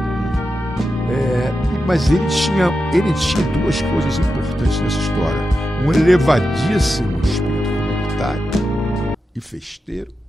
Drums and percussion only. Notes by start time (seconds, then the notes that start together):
0.34 kick, closed hi-hat
0.77 snare, closed hi-hat
1.21 closed hi-hat
1.63 kick, closed hi-hat
2.06 kick, crash
2.49 closed hi-hat
2.92 closed hi-hat
3.36 snare, clap, closed hi-hat
3.79 closed hi-hat
4.22 kick, closed hi-hat
4.65 kick, closed hi-hat
5.07 closed hi-hat
5.51 kick, closed hi-hat
5.94 snare, clap, closed hi-hat
6.38 closed hi-hat
6.80 kick, closed hi-hat
7.23 kick, closed hi-hat
7.66 closed hi-hat
8.09 closed hi-hat
8.52 snare, clap, closed hi-hat
8.96 closed hi-hat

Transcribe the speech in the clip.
Uhum. É, mas ele tinha, ele tinha duas coisas importantes nessa história: um elevadíssimo espírito comunitário e festeiro.